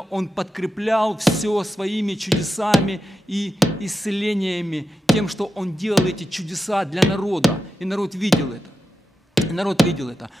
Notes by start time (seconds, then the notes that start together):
1.27 kick
2.32 kick
2.74 kick
3.62 kick
5.09 kick
5.97 kick
7.02 kick
7.44 kick
8.32 kick
9.37 kick
9.80 kick